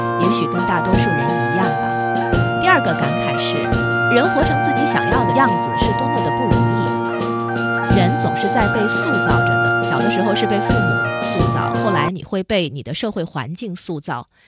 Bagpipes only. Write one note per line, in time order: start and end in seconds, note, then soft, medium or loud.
0.00 12.09 A#2 medium
0.00 12.09 A#3 medium
0.00 12.09 F4 medium
0.00 0.24 C5 medium
0.24 0.55 D5 medium
0.55 0.85 A#4 medium
0.55 0.58 F5 medium
0.85 0.94 A#5 medium
0.94 1.21 G#5 loud
1.21 1.29 A#5 medium
1.29 1.61 G#5 medium
1.61 2.21 G5 loud
1.61 1.64 A#5 loud
2.22 2.26 A#5 medium
2.26 2.33 G5 medium
2.33 2.91 F5 loud
2.91 2.95 G5 medium
2.95 3.03 F5 medium
3.03 3.34 D#5 loud
3.34 3.38 F5 medium
3.38 3.64 D#5 medium
3.64 3.73 G5 medium
3.73 4.25 F5 loud
4.25 4.39 G5 loud
4.39 4.91 G5 loud
4.39 4.42 A#5 loud
4.91 4.95 A#5 loud
4.95 5.12 G#5 loud
5.12 6.51 A#5 loud
6.51 7.09 A#4 medium
7.09 7.13 F5 medium
7.13 7.20 D#5 medium
7.20 7.48 D5 medium
7.48 7.55 G5 medium
7.55 7.78 F5 medium
7.78 7.82 A#5 medium
7.82 7.90 G#5 medium
7.90 8.60 G5 medium
8.60 8.74 F5 medium
8.74 8.78 A#5 medium
8.78 8.84 G5 medium
8.84 9.02 F5 medium
9.02 9.07 D#5 medium
9.07 9.26 F5 medium
9.26 10.00 F5 medium
9.26 9.30 G5 medium
10.00 10.24 G#5 medium
10.24 10.35 G#5 medium
10.24 10.28 A#5 medium
10.35 10.65 G5 medium
10.65 10.69 A#5 medium
10.69 11.05 F5 medium
11.05 11.39 D#5 medium
11.39 11.62 D5 loud
11.62 11.66 F5 medium
11.66 11.73 D5 medium
11.73 11.97 C5 medium
11.97 12.01 D5 medium
12.01 12.08 C5 medium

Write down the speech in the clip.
也许跟大多数人一样吧。第二个感慨是，人活成自己想要的样子是多么的不容易。人总是在被塑造着的，小的时候是被父母塑造，后来你会被你的社会环境塑造。